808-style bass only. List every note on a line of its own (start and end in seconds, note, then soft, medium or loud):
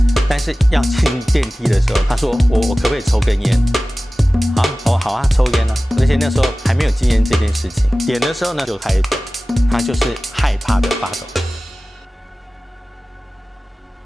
0.00 0.15 G1 medium
0.16 0.51 G1 medium
0.61 0.96 A#1 loud
0.98 1.05 A#1 medium
1.28 1.41 A#1 medium
1.65 1.94 A#2 medium
1.95 2.30 F1 medium
2.40 2.75 A#1 loud
2.77 2.84 A#1 medium
3.07 3.21 A#1 medium
3.45 3.76 A#2 medium
3.74 4.09 F1 medium
4.19 4.54 F2 loud
4.57 4.63 F2 medium
4.86 5.00 F2 medium
5.24 5.52 F1 medium
5.54 5.88 C2 medium
5.98 6.33 F2 loud
6.36 6.42 F2 medium
6.66 6.79 F2 medium
7.03 7.31 F1 medium
7.33 7.67 D2 medium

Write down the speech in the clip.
但是要进电梯的时候，他说我我可不可以抽根烟？啊，哦好啊，抽烟呢。而且那时候还没有禁烟这件事情，点的时候呢就开始抖，他就是害怕的发抖。